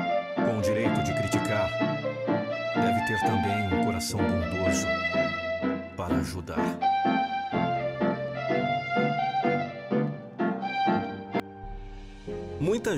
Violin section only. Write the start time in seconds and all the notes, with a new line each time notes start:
Already playing: F5
0.14 D5
0.61 C5
0.84 F5
1.09 E5
2.05 C5
2.28 D5
2.51 E5
2.75 F5
3.00 A5
3.23 G5
3.47 F5
4.18 D5
4.42 E5
6.82 G5
7.54 F5
7.78 D5
8.34 E5 F5
8.49 F5
9.19 G5
9.42 F5
9.59 E5
9.66 D5
10.62 G5
11.33 F5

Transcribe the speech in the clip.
com o direito de criticar deve ter também um coração bondoso para ajudar. Muita